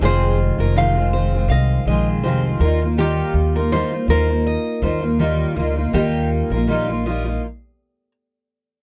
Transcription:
X:1
M:4/4
L:1/16
Q:"Swing 16ths" 1/4=81
K:Eb
V:1 name="Nylon-string guitar"
c4 f4 e8 | G4 c2 B8- B2- | B12 z4 |]
V:2 name="Steel-string acoustic guitar"
A2 z B z2 c2 f2 e z c z B z | G2 z B z2 c2 e2 c z4 z | G2 z B z2 e2 z8 |]
V:3 name="Steel-string acoustic guitar"
[F,,C,E,A,CF]3 [E,A,CF] [F,,C,E,A,CF] [E,A,CF] [E,A,CF] [E,A,CF]3 [E,A,CF]2 [F,,C,E,A,CF]2 [G,B,EF] [B,EF] | [E,G,B,EF]3 [B,EF] [E,G,B,EF] [B,EF] [G,B,EF] [B,EF]3 [G,B,EF] [B,EF] [E,G,B,EF]2 [G,B,EF] [B,EF] | [E,G,B,EF]3 [B,EF] [E,G,B,EF] [B,EF] [G,B,EF] [B,EF] z8 |]
V:4 name="Upright bass" clef=bass
F,,,3 F,,,4- F,,, C,,2 B,,,2 C,,2 E,,2- | E,,2 E,,3 z E,,3 z E,,4 D,,2 | E,,3 B,,,4- B,,, z8 |]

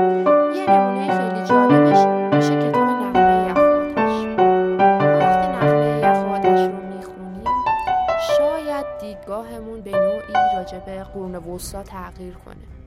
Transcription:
X:1
M:4/4
L:1/8
Q:1/4=146
K:G
V:1 name="Grand piano"
[F,Ff] [Ddd']2 [G,Gg]2 [F,Ff]2 [B,Bb] | [D,Dd] [G,Gg]2 [D,Dd]2 [B,Bb]2 [F,Ff]- | [F,Ff] [Ddd']2 [A,Aa]2 [F,Ff]2 [G,Gg] | [D,Dd] [F,Ff]2 [D,Dd]2 [G,Gg]2 [F,Ff] |
z4 b a f e | d3 z4 z | d2 f z4 z |]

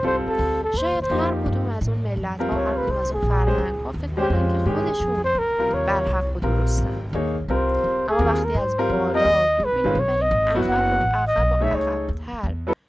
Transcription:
X:1
M:3/4
L:1/8
Q:"Swing" 1/4=169
K:Cdor
V:1 name="Trumpet"
c A2 A c c- | c z4 z | [K:Bbdor] z2 d _c =c A- | A4 z G |
F2 A3 c | B2 d3 z | z6 | c3 A2 B |
c2 z e3 | _c2 d e2 z | [K:F#dor] f3 d2 e | c2 z3 B |]
V:2 name="Grand piano"
[G,CFA]3 z3 | [F,B,EG]3 z3 | [K:Bbdor] z [G,CFB]3 z2 | z [A,DGc] z3 [A,DGc]- |
[A,DGc]2 [E,A,DG] z3 | z [C,G,FB]3 z2 | [G,CFB]3 z [B,EAd] z | [G,CFB]3 z [G,CFB] z |
z [G,CFB]2 [G,CFB] z2 | z [E,A,DF] z3 [_G,_C=E_G]- | [K:F#dor] [_G,_CE_G]2 z3 [A,D^G^c]- | [A,DGc]2 z3 [F,B,EA] |]
V:3 name="Upright bass" clef=bass
C,, z D,,2 E,,2 | F,,2 G,,2 A,,2 | [K:Bbdor] F,,2 D,,2 C,,2 | B,,,2 D,,2 E,,2 |
F,,2 A,, z F,,2 | D,,2 E,,2 C,,2 | B,,,2 A,,,2 E,,2 | C,,2 D,,2 E,,2 |
A,,2 F,,2 E,,2 | (3D,, _C,, A,,, C,,2 A,,,2 | [K:F#dor] F,,,2 A,,,2 B,,,2 | C,,2 D,, z E,,2 |]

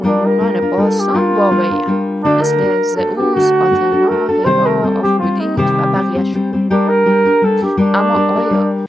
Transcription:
X:1
M:3/4
L:1/8
Q:"Swing" 1/4=162
K:Gm
V:1 name="Muted trumpet"
D B3 A G | F4- F z | D B3 A G | ^F4 B A |
c B A G F E | G4 z2 | D B3 A G | D4- D z |]
V:2 name="Nylon-string guitar"
[G,DFB]2 [G,DFB] [DFB] [G,DFB]2 | [G,DFB]2 [G,DFB] [DFB] [G,DFB]2 | [D,A,D^FA]2 [DF]2 [A,DFA] [DFA] | [D,A,D^FA]2 [A,DFA] [DFA] [A,DFA] [DFA] |
[C,E,G,CGc]2 [G,CGc] [G,CGc] [G,CGc]2 | [C,E,G,CGc]2 [G,CGc] [G,CGc] [G,CGc] [G,CGc] | [G,DGB]2 [G,DGB] [DGB] [G,DGB] [DGB] | [G,DGB]2 [G,DGB] [DGB] [G,DGB]2 |]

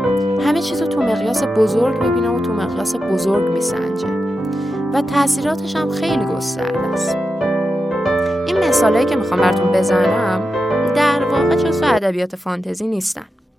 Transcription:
X:1
M:3/4
L:1/16
Q:1/4=90
K:C
V:1 name="Grand piano"
B6 e2 d3 c | F6 d c B2 A2 | A4 G4 z4 | [EG]3 [GB] [Ac] [Bd] [ce]2 [Bd]3 [Ac] |
[Ad]3 [Bd] [Ac]4 [GB]3 [Bd] | [ce]3 [Ac] [Bd]3 [Ac] [FA]3 [GB] |]
V:2 name="Grand piano" clef=bass
G,,2 [G,B,D]2 [G,B,D]2 [G,B,D]2 A,,2 [E,A,C]2 | F,,2 [F,A,C]2 [F,A,C]2 [F,A,C]2 [F,A,C]2 [F,A,C]2 | G,,2 [D,G,C]2 [D,G,C]2 [D,G,C]2 G,,2 [D,G,B,]2 | C,4 [E,G,C]4 [E,G,C]4 |
F,,4 [F,A,D]4 [G,,F,B,D]4 | A,,4 [E,A,C]4 [F,,D,A,D]4 |]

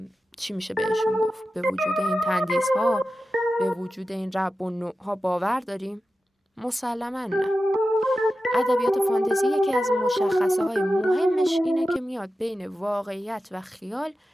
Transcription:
X:1
M:4/4
L:1/8
Q:"Swing" 1/4=140
K:Gdor
V:1 name="Tonewheel organ"
z3 A3 z c | _e3 c3 z B- | B z6 z | z8 |
z2 G2 A c A =B- | =B G2 G2 B2 G | ^F E G F2 E2 =F |]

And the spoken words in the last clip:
چی میشه بهشون گفت؟ به وجود این تندیس ها به وجود این رب و نوع ها باور داریم؟ مسلما نه. ادبیات فانتزی یکی از مشخصه های مهمش اینه که میاد بین واقعیت و خیال